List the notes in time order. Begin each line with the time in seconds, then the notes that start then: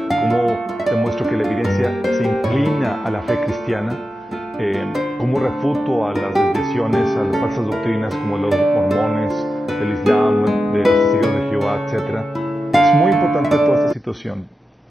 Already playing: C#4
0.10 D3 F5
0.30 A3 F4
0.48 A3
0.69 A3 F4
0.80 E5
0.86 D5
1.06 A3 F4
1.24 D4
1.44 A3 F4
1.64 G2 A#4
1.84 A#3 G4
2.04 A#3 C5
2.24 A#3 G4
2.44 A2 C#5
2.65 A3 E4
2.84 A3
3.06 A3 E4
3.28 D3 D5
3.48 A3 F4
3.70 A3
3.90 A3 F4
4.31 A3 F4
4.54 D4
4.73 A3 F4
4.94 D3 C5
5.35 A3
5.75 D4
6.15 F4 A#4
6.35 G4
6.54 C#3 A4
6.93 A3 G4
7.33 C#4 A4
7.72 E4 A#4
8.11 D3 C5
8.51 A3 D5
8.91 A4 C5
9.30 F4
9.68 D3 B4
10.06 B3 G#4
10.47 G#3
10.85 E4 B4
11.23 C#3 C#5
11.61 A3
11.98 A4
12.35 E4
12.73 D3 F5
13.12 A3
13.44 E5
13.51 A4 D5
13.90 F4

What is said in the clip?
¿Cómo demuestro que la evidencia se inclina a la fe cristiana? Eh, ¿Cómo refuto a las desviaciones, a las falsas doctrinas como los mormones, del Islam, de los testigos de Jehová, etcétera? Es muy importante toda esta situación